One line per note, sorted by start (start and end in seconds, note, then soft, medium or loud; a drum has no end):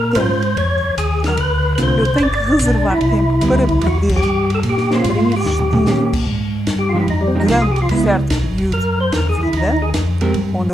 0.00 0.15 A#2 medium
0.00 0.18 A#4 loud
0.15 0.55 G#2 medium
0.15 0.40 G#3 medium
0.15 0.41 C#4 medium
0.15 0.41 F4 medium
0.15 0.58 C5 loud
0.15 kick soft
0.15 hi-hat pedal soft
0.15 ride medium
0.42 ride soft
0.57 0.82 F2 medium
0.57 0.95 C#5 loud
0.57 kick soft
0.57 ride medium
0.84 0.91 F2 soft
0.97 1.37 D#2 medium
0.97 1.23 G#4 medium
0.97 kick soft
0.97 hi-hat pedal medium
0.97 ride medium
1.24 1.39 A#4 medium
1.24 snare soft
1.24 ride medium
1.37 1.78 D2 medium
1.37 1.73 B4 loud
1.37 kick soft
1.37 ride medium
1.75 2.18 C2 medium
1.75 2.03 D3 medium
1.75 2.03 A3 medium
1.75 2.03 C4 medium
1.75 2.03 F4 medium
1.75 1.80 B4 medium
1.75 kick soft
1.75 hi-hat pedal medium
1.75 ride medium
1.83 2.23 C5 loud
2.05 ride medium
2.18 2.59 G1 medium
2.18 kick soft
2.18 ride medium
2.23 2.59 D5 medium
2.59 2.85 B1 medium
2.59 kick soft
2.59 hi-hat pedal medium
2.59 ride medium
2.64 2.90 D4 medium
2.87 2.94 B1 soft
2.87 3.87 E4 medium
3.01 3.41 C2 medium
3.01 kick soft
3.01 ride medium
3.41 3.81 D2 loud
3.41 3.66 G3 medium
3.41 3.67 B3 soft
3.41 3.67 E4 medium
3.41 kick soft
3.41 hi-hat pedal soft
3.41 ride medium
3.69 kick medium
3.69 ride medium
3.81 4.22 E2 medium
3.81 kick soft
3.81 ride medium
3.87 3.98 F#4 medium
4.09 kick medium
4.09 crash medium
4.16 4.51 G4 loud
4.22 4.63 G2 medium
4.22 hi-hat pedal medium
4.50 ride medium
4.54 4.60 A4 medium
4.63 5.04 A#2 medium
4.63 kick soft
4.63 ride medium
4.69 4.95 G4 medium
4.77 snare soft
4.91 5.04 A#3 medium
4.91 5.04 C#4 medium
4.91 5.04 G#4 medium
4.91 5.04 C5 medium
4.91 snare soft
4.95 5.35 F4 loud
5.04 5.44 G#2 loud
5.04 kick soft
5.04 hi-hat pedal medium
5.04 ride medium
5.32 ride soft
5.37 6.12 G4 medium
5.46 5.85 D#2 medium
5.46 snare soft
5.59 floor tom medium
5.73 floor tom medium
5.86 6.26 A#2 medium
5.86 6.11 D#3 medium
5.86 6.11 A#3 medium
5.86 6.11 C#4 medium
5.86 6.12 G4 medium
5.86 snare medium
5.86 hi-hat pedal medium
6.13 kick medium
6.13 crash medium
6.26 6.66 G#2 medium
6.26 kick soft
6.67 7.07 G2 medium
6.67 kick soft
6.67 snare medium
6.67 hi-hat pedal soft
6.67 ride medium
6.79 6.93 G4 medium
6.89 6.99 F4 medium
6.94 7.07 F3 medium
6.94 7.08 G#3 medium
6.94 7.07 D#4 medium
6.94 7.08 G4 medium
7.00 7.08 E4 medium
7.08 7.48 F2 medium
7.08 7.23 D#4 medium
7.08 kick soft
7.08 ride soft
7.21 7.35 G3 medium
7.28 7.38 C4 medium
7.35 7.48 F3 medium
7.35 7.48 G#3 medium
7.35 7.48 D#4 medium
7.35 7.48 G4 medium
7.40 7.48 D#4 medium
7.48 7.89 C2 medium
7.48 7.64 F4 medium
7.48 kick soft
7.48 snare medium
7.48 hi-hat pedal medium
7.48 ride medium
7.62 7.76 G#4 medium
7.72 7.81 G4 medium
7.76 ride soft
7.82 7.89 F4 medium
7.89 8.30 C#2 medium
7.89 8.15 G#3 medium
7.89 8.16 B3 medium
7.89 8.04 E4 medium
7.89 8.16 E4 medium
7.89 kick soft
7.89 ride medium
8.03 8.12 G#3 medium
8.30 8.44 B1 loud
8.30 kick soft
8.30 snare medium
8.30 hi-hat pedal medium
8.30 ride medium
8.45 8.59 G#1 medium
8.58 8.71 E1 medium
8.58 ride soft
8.72 9.11 F#2 medium
8.72 8.99 A#4 medium
8.72 kick soft
8.72 ride medium
9.00 9.13 C5 medium
9.12 9.38 E2 medium
9.12 9.27 A#4 medium
9.12 kick soft
9.12 snare medium
9.12 hi-hat pedal soft
9.12 ride medium
9.29 9.41 G#4 medium
9.40 9.47 E2 soft
9.40 9.55 E4 medium
9.53 9.93 D#2 medium
9.53 kick soft
9.53 ride medium
9.57 9.82 D#4 medium
9.82 9.90 G#4 medium
9.94 10.33 F2 medium
9.94 kick soft
9.94 snare medium
9.94 hi-hat pedal medium
9.94 ride medium
10.21 10.34 G#3 medium
10.21 10.34 C4 medium
10.21 10.34 G4 medium
10.21 10.34 A#4 medium
10.21 ride soft
10.34 10.70 G2 medium
10.34 kick soft
10.34 ride medium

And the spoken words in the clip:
tempo. Portanto, eu tenho que reservar tempo para perder, para investir durante um certo período da vida, onde